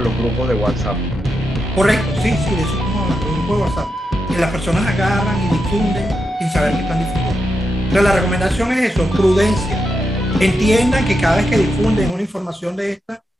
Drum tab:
CC |x-x-x-x-x-x-----|x-x-x-x-x-x-x-x-|x-x-x-x-x-x-x-x-|x-x-x-x-x-x-x-x-|
SD |----o-------o---|----o-------o---|----o-o-----o---|----o-o-----o--o|
T2 |--------------o-|----------------|----------------|----------------|
FT |---------------o|----------------|----------------|----------------|
BD |o----o--o-o-----|o----o--o--o---o|o----o--o--o---o|o----o--o--o---o|

CC |x-x-x-x-x-x-x-x-|
SD |----o-------o--o|
T2 |----------------|
FT |----------------|
BD |o----o--o-o---o-|